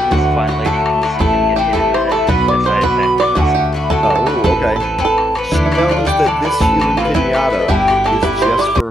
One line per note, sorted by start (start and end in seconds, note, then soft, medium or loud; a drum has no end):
0.00 0.11 B2 medium
0.00 0.10 D3 medium
0.00 0.12 B3 medium
0.00 0.12 F#4 medium
0.00 0.12 G4 medium
0.00 0.15 G5 medium
0.11 1.18 D2 medium
0.11 0.46 A2 medium
0.11 0.48 D3 medium
0.11 0.49 A3 medium
0.11 0.46 F#4 medium
0.11 0.49 F#4 medium
0.11 0.49 F#5 medium
0.11 bodhran medium
0.31 bodhran soft
0.47 0.63 A2 medium
0.47 0.64 D3 medium
0.47 0.65 A3 medium
0.47 0.66 F#4 medium
0.47 0.69 F#5 medium
0.47 bodhran medium
0.65 1.00 A2 medium
0.65 1.02 D3 medium
0.65 1.03 A3 medium
0.65 1.03 F#4 medium
0.65 1.19 A4 medium
0.65 1.12 A5 loud
0.65 bodhran medium
0.86 bodhran medium
1.02 1.18 A2 medium
1.02 1.19 D3 medium
1.02 1.20 A3 medium
1.02 1.21 F#4 medium
1.02 bodhran medium
1.13 1.23 B5 medium
1.19 2.26 A1 medium
1.19 1.55 C3 medium
1.19 1.56 E3 medium
1.19 1.57 A3 medium
1.19 1.58 E4 medium
1.19 1.54 A4 medium
1.19 1.57 A5 loud
1.19 bodhran medium
1.30 bodhran soft
1.56 1.72 C3 medium
1.56 1.73 E3 medium
1.56 1.74 A3 medium
1.56 1.74 E4 medium
1.56 1.72 G4 medium
1.56 1.76 G5 medium
1.73 2.08 C3 medium
1.73 2.10 E3 medium
1.73 2.11 A3 medium
1.73 2.11 E4 medium
1.73 1.92 A4 medium
1.73 1.96 A5 medium
1.73 bodhran medium
1.94 2.10 C5 medium
1.94 2.05 C6 medium
1.94 bodhran medium
2.06 2.27 C3 medium
2.06 2.13 B5 medium
2.11 2.27 E3 medium
2.11 2.28 A3 medium
2.11 2.29 E4 medium
2.11 2.27 A4 medium
2.11 2.30 A5 loud
2.11 bodhran medium
2.27 3.34 B1 medium
2.27 2.63 B2 medium
2.27 2.64 D3 medium
2.27 2.65 B3 medium
2.27 2.66 F#4 medium
2.27 2.47 B4 medium
2.27 2.51 B5 loud
2.27 bodhran medium
2.48 2.64 D5 loud
2.48 2.67 D6 medium
2.48 bodhran soft
2.64 2.80 B2 medium
2.64 2.81 D3 medium
2.64 2.82 B3 medium
2.64 2.82 F#4 medium
2.64 2.81 C5 medium
2.64 2.85 C6 loud
2.81 3.17 B2 medium
2.81 3.18 D3 medium
2.81 3.19 B3 medium
2.81 3.20 F#4 medium
2.81 3.17 B4 loud
2.81 3.23 B5 loud
2.81 bodhran medium
3.03 bodhran medium
3.18 3.35 B2 medium
3.18 3.35 D3 medium
3.18 3.37 B3 medium
3.18 3.37 F#4 medium
3.18 3.35 D5 medium
3.18 3.37 D6 loud
3.18 bodhran medium
3.35 4.42 D2 loud
3.35 3.71 A2 medium
3.35 3.73 D3 medium
3.35 3.74 A3 medium
3.35 3.56 F#4 medium
3.35 3.74 F#4 medium
3.35 3.42 A5 loud
3.35 bodhran medium
3.41 3.63 F#5 loud
3.55 3.71 G4 medium
3.55 bodhran soft
3.73 3.89 A2 medium
3.73 3.90 D3 medium
3.73 3.90 A3 medium
3.73 3.91 F#4 medium
3.84 3.92 B5 medium
3.90 4.25 A2 medium
3.90 4.26 D3 medium
3.90 4.28 A3 medium
3.90 4.28 F#4 medium
3.90 4.02 A4 medium
3.90 4.29 A5 loud
3.90 bodhran medium
4.03 4.14 A4 medium
4.10 bodhran medium
4.16 4.26 A4 medium
4.26 4.43 A2 medium
4.26 4.44 D3 medium
4.26 4.45 A3 medium
4.26 4.45 F#4 medium
4.26 4.43 B4 medium
4.26 4.45 B5 medium
4.26 bodhran medium
4.44 5.50 A1 loud
4.44 4.80 E3 medium
4.44 4.80 C4 medium
4.44 4.73 A4 medium
4.44 4.82 A4 medium
4.44 4.82 B4 medium
4.44 4.51 B5 medium
4.44 bodhran medium
4.50 4.73 A5 medium
4.54 bodhran soft
4.64 bodhran soft
4.72 5.03 A4 medium
4.72 4.78 B5 medium
4.76 4.97 E3 medium
4.76 5.02 A5 medium
4.82 4.98 C4 medium
4.82 4.99 A4 medium
4.82 4.99 B4 medium
4.98 5.34 E3 medium
4.98 5.35 C4 medium
4.98 5.37 A4 medium
4.98 5.36 B4 medium
4.98 5.07 G5 medium
4.98 bodhran medium
5.05 5.33 A4 medium
5.05 5.36 A5 loud
5.18 bodhran medium
5.35 5.51 E3 medium
5.35 5.53 C4 medium
5.35 5.53 A4 medium
5.35 5.54 B4 medium
5.35 bodhran medium
5.52 6.58 D2 medium
5.52 5.70 E3 medium
5.52 5.72 D4 medium
5.52 5.65 E4 medium
5.52 5.73 A4 medium
5.52 5.73 D5 medium
5.52 5.92 E5 loud
5.52 bodhran medium
5.66 5.77 E4 medium
5.71 5.87 E3 medium
5.71 5.88 D4 medium
5.71 5.90 A4 medium
5.71 5.91 D5 medium
5.71 bodhran medium
5.78 5.90 E4 medium
5.88 5.97 E3 medium
5.88 5.98 D4 medium
5.88 6.06 F4 medium
5.88 5.97 A4 medium
5.88 5.95 D5 medium
5.88 6.09 F5 medium
5.88 bodhran soft
5.96 6.05 D4 soft
5.96 6.05 A4 soft
5.96 6.00 D5 medium
6.05 6.23 E3 medium
6.05 6.25 D4 medium
6.05 6.25 G4 medium
6.05 6.26 A4 medium
6.05 6.26 D5 medium
6.05 6.29 G5 medium
6.05 bodhran medium
6.24 6.41 E3 medium
6.24 6.43 D4 medium
6.24 6.43 A4 medium
6.24 6.45 A4 medium
6.24 6.44 D5 medium
6.24 6.46 A5 medium
6.24 bodhran medium
6.42 6.51 E3 medium
6.42 6.52 D4 medium
6.42 6.51 A4 medium
6.42 6.60 B4 medium
6.42 6.50 D5 medium
6.42 6.61 B5 loud
6.51 6.61 D4 soft
6.51 6.60 A4 soft
6.51 6.54 D5 medium
6.59 7.66 A1 medium
6.59 6.78 E3 medium
6.59 6.80 C4 medium
6.59 6.99 A4 medium
6.59 6.81 A4 medium
6.59 6.81 B4 medium
6.59 7.00 A5 loud
6.59 bodhran medium
6.80 6.96 E3 medium
6.80 6.97 C4 medium
6.80 6.98 A4 medium
6.80 6.99 B4 medium
6.80 bodhran medium
6.97 7.06 E3 medium
6.97 7.06 C4 medium
6.97 7.13 F4 medium
6.97 7.06 A4 medium
6.97 7.04 B4 medium
6.97 7.15 F5 medium
6.97 bodhran medium
7.05 7.14 C4 soft
7.05 7.15 A4 medium
7.05 7.14 B4 medium
7.14 7.32 E3 medium
7.14 7.34 C4 medium
7.14 7.70 E4 medium
7.14 7.35 A4 loud
7.14 7.35 B4 medium
7.14 7.71 E5 medium
7.14 bodhran medium
7.33 7.49 E3 medium
7.33 7.50 C4 medium
7.33 7.51 A4 medium
7.33 7.53 B4 medium
7.33 bodhran medium
7.50 7.59 E3 medium
7.50 7.60 C4 medium
7.50 7.60 A4 medium
7.50 7.58 B4 medium
7.59 7.68 C4 soft
7.59 7.69 A4 soft
7.59 7.68 B4 soft
7.68 8.75 G1 loud
7.68 7.86 B2 medium
7.68 7.87 D3 medium
7.68 7.89 E4 medium
7.68 8.06 G4 medium
7.68 7.89 G4 medium
7.68 7.75 A5 loud
7.68 bodhran medium
7.74 8.08 G5 loud
7.87 8.03 B2 medium
7.87 8.04 D3 medium
7.87 8.05 E4 medium
7.87 8.07 G4 medium
7.87 bodhran medium
8.04 8.13 B2 medium
8.04 8.14 D3 medium
8.04 8.13 E4 medium
8.04 8.11 G4 medium
8.04 8.21 A4 medium
8.04 8.25 A5 medium
8.04 bodhran medium
8.12 8.21 D3 soft
8.12 8.22 E4 soft
8.12 8.22 G4 medium
8.21 8.39 B2 medium
8.21 8.41 D3 medium
8.21 8.42 E4 loud
8.21 8.43 G4 medium
8.21 8.41 B4 medium
8.21 8.44 B5 loud
8.21 bodhran medium
8.41 8.57 B2 medium
8.41 8.58 D3 medium
8.41 8.59 E4 medium
8.41 8.60 G4 medium
8.41 8.58 C5 medium
8.41 8.62 C6 loud
8.41 bodhran medium
8.58 8.67 B2 medium
8.58 8.68 D3 medium
8.58 8.67 E4 medium
8.58 8.65 G4 medium
8.58 8.75 D5 medium
8.58 8.79 D6 loud
8.66 8.75 D3 soft
8.66 8.76 E4 medium
8.66 8.76 G4 medium
8.75 8.80 C2 loud
8.75 8.80 C3 medium
8.75 8.80 E3 medium
8.75 8.80 A3 medium
8.75 8.80 G4 medium
8.75 8.80 C5 medium
8.75 8.80 C6 loud
8.75 bodhran medium